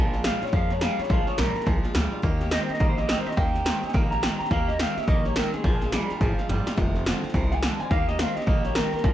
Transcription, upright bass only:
0.00 0.28 A#1 medium
0.42 muted upright bass stroke medium
0.53 0.85 F2 medium
0.98 muted upright bass stroke medium
1.10 1.22 A#1 medium
1.27 muted upright bass stroke medium
1.38 1.53 A#1 medium
1.56 muted upright bass stroke medium
1.67 1.82 C2 medium
1.84 muted upright bass stroke medium
1.95 2.10 D2 medium
2.23 2.56 D#2 medium
2.69 muted upright bass stroke medium
2.80 3.13 A#1 medium
3.26 muted upright bass stroke medium
3.37 3.69 D#2 medium
3.83 muted upright bass stroke medium
3.94 4.26 A#1 medium
4.40 muted upright bass stroke medium
4.51 4.83 D#2 medium
4.96 muted upright bass stroke medium
5.08 5.40 A#1 medium
5.53 muted upright bass stroke medium
5.64 5.96 A#1 loud
6.10 muted upright bass stroke medium
6.21 6.36 G#1 medium
6.38 muted upright bass stroke medium
6.49 6.64 G1 medium
6.78 7.10 F1 medium
7.23 muted upright bass stroke medium
7.34 7.66 C2 medium
7.80 muted upright bass stroke medium
7.91 8.23 D#2 medium
8.36 muted upright bass stroke medium
8.47 8.79 A#1 medium
8.93 muted upright bass stroke medium
9.04 9.14 A#1 medium

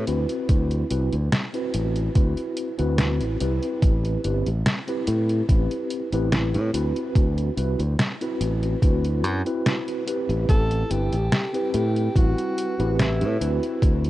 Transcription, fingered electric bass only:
0.08 0.25 D2 medium
0.49 0.82 D2 loud
0.91 1.08 C2 medium
1.13 1.28 D2 loud
1.75 2.08 A1 loud
2.15 2.33 D2 medium
2.80 3.21 D2 medium
3.21 3.37 A1 medium
3.41 3.58 C2 medium
3.82 4.16 A1 loud
4.24 4.42 G1 medium
4.46 4.62 A1 medium
5.07 5.41 A2 loud
5.49 5.66 A1 medium
6.12 6.56 A1 medium
6.54 6.70 A2 medium
6.74 6.91 D2 medium
7.15 7.49 D2 medium
7.57 7.75 C2 medium
7.79 7.95 D2 loud
8.40 8.74 A1 medium
8.82 9.24 D2 medium
9.24 9.41 F#2 medium
10.29 10.45 A1 loud
10.49 10.82 A1 medium
10.91 11.08 G1 medium
11.13 11.28 A1 loud
11.74 12.08 A2 medium
12.16 12.33 A1 medium
12.80 13.23 A1 medium
13.21 13.37 A2 medium
13.41 13.58 D2 medium
13.82 14.09 D2 medium

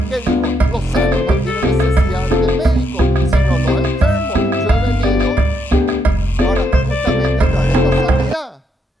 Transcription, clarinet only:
0.96 1.14 D5 loud
1.13 1.29 C5 medium
1.30 1.37 G4 medium
1.46 1.65 A4 medium
1.63 1.81 G4 medium
1.80 2.48 A4 medium
3.33 3.65 D5 medium
3.67 3.99 C5 medium
4.02 4.49 E5 loud
4.52 4.68 E5 medium
4.69 5.01 F5 loud
5.04 5.85 D5 medium
6.40 6.59 D5 loud
6.57 6.73 C5 medium
6.73 6.81 C5 loud
6.90 7.38 D5 loud
7.42 8.33 C5 medium

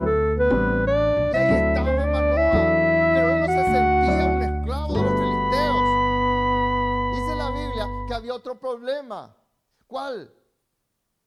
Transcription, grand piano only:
0.50 0.80 G3 medium
0.50 0.80 C4 medium
0.50 0.80 D4 medium
0.50 0.81 B4 medium
1.49 1.79 F#3 medium
1.49 1.80 C4 soft
1.49 1.80 E4 medium
1.49 1.80 A4 medium
2.52 3.38 F#3 medium
2.52 3.39 D4 medium
2.52 3.39 E4 medium
2.52 3.39 A4 medium
4.07 4.26 F#3 medium
4.07 4.27 C4 medium
4.07 4.27 E4 medium
4.07 4.27 D5 medium
4.89 8.12 G2 medium
4.89 8.15 G3 medium
4.95 8.18 A3 medium
4.95 8.21 F#4 medium
5.01 8.24 B4 medium

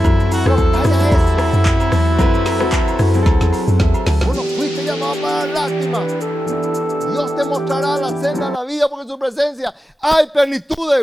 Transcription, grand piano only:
0.00 0.31 F#3 medium
0.00 0.32 C4 medium
0.00 0.32 E4 medium
0.00 0.33 A4 medium
0.46 0.88 F#3 medium
0.46 0.88 C4 medium
0.46 0.89 E4 medium
0.46 0.89 C5 medium
0.99 1.85 F#3 medium
0.99 1.85 C4 medium
0.99 1.86 E4 medium
0.99 1.07 G4 medium
1.08 1.89 A4 medium
2.19 2.51 F#3 loud
2.19 2.52 C4 loud
2.19 2.52 E4 loud
2.19 2.53 B4 loud
2.60 3.02 F#3 loud
2.60 3.02 C4 medium
2.60 3.03 E4 medium
2.60 3.03 A4 loud
3.14 3.99 F#3 medium
3.14 3.99 C4 medium
3.14 4.00 E4 medium
3.14 3.21 G#4 medium
3.23 4.03 A4 loud
3.81 4.05 E5 medium
4.07 4.32 A5 medium
4.32 6.43 E3 medium
4.32 6.44 B3 medium
4.32 6.44 D4 medium
4.37 4.42 F#4 medium
4.43 6.48 G4 medium
6.46 8.04 E3 medium
6.46 8.05 B3 medium
6.46 8.06 D4 medium
6.51 8.07 E4 medium
8.08 8.35 E3 soft
8.08 8.35 B3 soft
8.08 8.36 D4 soft
8.08 8.35 E4 medium
8.33 8.55 F#3 medium
8.33 8.55 C4 medium
8.33 8.55 E4 medium
8.38 8.55 A4 medium

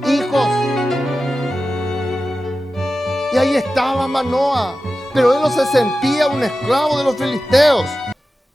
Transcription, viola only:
0.02 0.16 D4 medium
0.18 0.23 F#4 medium
0.33 0.78 G#4 medium
0.76 0.92 F#4 medium
0.91 1.07 F4 medium
1.06 1.20 D4 medium
1.21 1.54 F4 medium
1.52 2.45 F#4 medium
2.77 3.06 A4 soft
3.07 3.36 A4 soft
3.37 3.65 A4 soft
3.67 3.95 A4 soft
3.96 4.24 G#4 soft
4.25 4.53 G#4 soft
4.55 4.83 A4 soft
4.84 5.12 A4 soft
5.13 5.43 F#4 soft
5.44 5.72 F#4 soft
5.73 6.02 F#4 medium
6.03 6.31 F#4 soft
6.32 6.60 F#4 medium
6.61 6.90 F#4 medium
6.90 7.19 F#4 medium
7.21 7.49 F#4 medium
7.49 7.78 D#4 medium
7.79 8.07 D#4 medium
8.09 8.12 E4 medium

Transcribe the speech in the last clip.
hijos. Y ahí estaba Manoa, pero él no se sentía un esclavo de los filisteos.